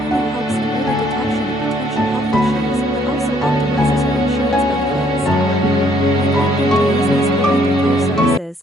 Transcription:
Already playing: felt piano D2 A3 D5, cello section D2, harp D3 A3 A4, viola section A3 D4, violin section F#4 A4
0.11 felt piano D4 F#5, harp F#4
0.49 felt piano A2, harp D4
0.86 harp D3, felt piano A3 G#5
1.23 felt piano A2, harp A3
1.60 felt piano D4, harp F#4
1.96 felt piano A2 A5, harp D4
2.32 felt piano D2 B5, harp D3, viola section B3 C#4, violin section C#5
2.69 harp B3, felt piano B3
3.05 felt piano C#4, harp F#4
3.41 felt piano D3 A5, harp C#4
3.78 felt piano D2 G#5, harp D3
4.15 felt piano B3, harp B3
4.52 felt piano C#4 G#5, harp F#4
4.89 felt piano D3, harp C#4
5.25 harp F#2, cello section F#2, felt piano F#2 A5, viola section G#3, violin section F#4
5.62 harp C#3, felt piano G#3
5.98 harp C#4, felt piano C#4
6.34 felt piano C#3 B5, harp G#3
6.70 harp F#2, felt piano G#3 C#6
7.07 harp C#3, felt piano C#3
7.44 harp C#4, felt piano C#4 D6
7.81 felt piano C#3, harp G#3
8.17 cello section E2, felt piano E2 C#6, harp E3, viola section A3 E4, violin section A4 C#5

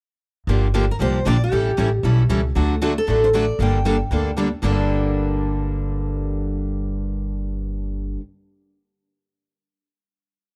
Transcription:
0.47 upright bass G1, steel-string acoustic guitar D3 F3 A#3 D4 G4
0.74 steel-string acoustic guitar D3 F3 A#3 D4 G4
0.91 steel-string acoustic guitar A#4
0.99 upright bass C2, steel-string acoustic guitar D3 F3 A#3 D4 G4 C5
1.26 upright bass A#1, steel-string acoustic guitar D3 F3 A#3 D4 G4 D5
1.44 steel-string acoustic guitar G4
1.52 upright bass A1, steel-string acoustic guitar E3 G3 C#4 E4 A4
1.78 upright bass A1, steel-string acoustic guitar E3 G3 C#4 E4 A4
2.03 upright bass B1, steel-string acoustic guitar E3 G3 C#4 E4 A4
2.29 upright bass C#2, steel-string acoustic guitar E3 G3 C#4 E4 A4
2.55 upright bass D2, steel-string acoustic guitar D3 F#3 A3 D4 F#4 A4
2.82 steel-string acoustic guitar D3 F#3 A3 D4 F#4 A4
2.98 steel-string acoustic guitar A4
3.07 upright bass A1, steel-string acoustic guitar D3 F#3 A3 D4 F#4 A4
3.24 steel-string acoustic guitar C5
3.33 steel-string acoustic guitar D3 F#3 A3 D4 F#4 A4 D5
3.59 upright bass G1, steel-string acoustic guitar D3 G3 A#3 D4 A4 G5
3.85 steel-string acoustic guitar D3 G3 A#3 D4 A4
4.11 upright bass D2, steel-string acoustic guitar D3 G3 A#3 D4 A4
4.38 steel-string acoustic guitar D3 G3 A#3 D4 A4
4.63 upright bass G1, steel-string acoustic guitar G2 D3 G3 A#3 D4 A4

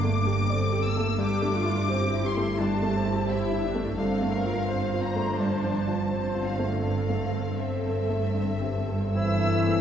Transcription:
Already playing: double bass section G1, grand piano G2 D3 A3 G4 D5, cello section G2, viola section A#3 D4, violin section D6
0.04 grand piano A3
0.27 grand piano G4
0.50 viola section C4 A4, grand piano D5
0.72 grand piano G4
0.85 viola section A#3, violin section E6
0.97 grand piano A3
1.18 grand piano G2, viola section D4 G4, violin section D6
1.42 grand piano A3
1.55 viola section F4
1.65 grand piano E4
1.89 viola section C4 G4, grand piano C5
2.13 grand piano E4
2.25 viola section E4, violin section C6
2.37 grand piano A3
2.60 grand piano G3, viola section D4 G4, violin section A5
2.82 grand piano A3
2.94 viola section C4
3.06 grand piano E4
3.28 viola section E4, grand piano C5, violin section E5
3.52 grand piano E4
3.63 viola section D4
3.75 grand piano A3
3.98 double bass section G1, grand piano G2, cello section G2, viola section C4 A4, violin section F5
4.22 grand piano A3
4.33 viola section A#4
4.46 grand piano F4
4.69 viola section C4 C5, grand piano C5
4.93 grand piano F4
5.03 viola section D4, violin section A#5
5.16 grand piano A3
5.39 grand piano G2, violin section A5
5.64 grand piano F3
5.88 grand piano F4
6.11 viola section C4 C5, grand piano C5
6.35 grand piano F4
6.44 violin section F5
6.59 grand piano A3
6.82 grand piano G2, viola section C4 A4, violin section F5
7.09 grand piano A3
7.35 grand piano A4
7.59 grand piano C5, violin section E5
7.85 grand piano A4
8.09 grand piano A3
8.35 grand piano G2
8.61 grand piano G3
8.88 grand piano A4
9.15 french horn section E3, cor anglais E4, grand piano C5, flute section E5, violin section E6
9.43 grand piano A4
9.68 grand piano A3

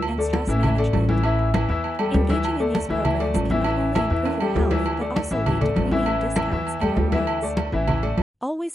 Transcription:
Already playing: upright bass D2
0.02 high conga, low agogo
0.18 grand piano A3 A4 D5, high conga
0.33 high conga, low timbale, low agogo
0.47 upright bass A1, grand piano E3 E4 E5, high conga
0.63 grand piano E3 E4 E5, high conga, low conga, low agogo
0.78 grand piano A3 A4 D5, high conga, low agogo
0.93 upright bass A1, high conga, low timbale, low agogo
1.09 grand piano E3 E4 E5, high conga
1.23 grand piano E3 E4 E5, high conga, low agogo
1.39 high conga
1.54 grand piano E3 E4 E5, high conga, low timbale, low agogo
1.69 upright bass E2, grand piano E3 E4 E5, high conga
1.84 high conga, low agogo
1.99 grand piano G3 G4 A4, high conga, low agogo
2.14 upright bass D2, grand piano G3 G4 A4, high conga, low timbale
2.29 grand piano E3 E4 E5, high conga, low agogo
2.45 high conga, low agogo
2.60 grand piano A3 A4 D5, high conga
2.75 high conga, low timbale, low agogo
2.89 upright bass D2, grand piano E3 E4 E5, high conga
3.05 grand piano E3 E4 E5, high conga, low conga, low agogo
3.20 grand piano A3 A4 D5, high conga, low agogo
3.34 upright bass A1, high conga, low timbale, low agogo
3.50 grand piano E3 E4 E5, high conga
3.64 grand piano E3 E4 E5, high conga, low agogo
3.81 high conga
3.95 grand piano E3 E4 E5, high conga, low timbale, low agogo
4.10 upright bass E2, grand piano E3 E4 E5, high conga
4.25 high conga, high timbale, low agogo
4.40 grand piano G3 G4 A4, high conga, low agogo
4.55 upright bass D2, grand piano G3 G4 A4, high conga, low timbale
4.71 grand piano E3 E4 E5, high conga, low timbale, low agogo
4.86 high conga, low agogo
5.01 grand piano A3 A4 D5, high conga
5.16 high conga, low timbale, low agogo
5.31 upright bass A1, grand piano E3 E4 E5, high conga
5.46 grand piano E3 E4 E5, high conga, low conga, low agogo
5.60 grand piano A3 A4 D5, high conga, low conga, low agogo
5.76 upright bass A1, high conga, low timbale, low agogo
5.91 grand piano E3 E4 E5, high conga
6.06 grand piano E3 E4 E5, high conga, low agogo
6.21 high conga
6.36 grand piano E3 E4 E5, high conga, low timbale, low agogo
6.51 upright bass E2, grand piano E3 E4 E5, high conga
6.67 high conga, low agogo
6.82 upright bass E2, grand piano G3 G4 A4, high conga, low agogo
6.96 upright bass D2, grand piano G3 G4 A4, high conga, low timbale
7.12 grand piano E3 E4 E5, high conga, low agogo
7.27 high conga, low agogo
7.42 grand piano A3 A4 D5, high conga
7.57 high conga, low timbale, low agogo
7.72 upright bass A1, grand piano E3 E4 E5, high conga
7.88 grand piano E3 E4 E5, high conga, low conga, low agogo
8.03 grand piano A3 A4 D5, high conga, low agogo
8.17 upright bass A1, high conga, low timbale, low agogo

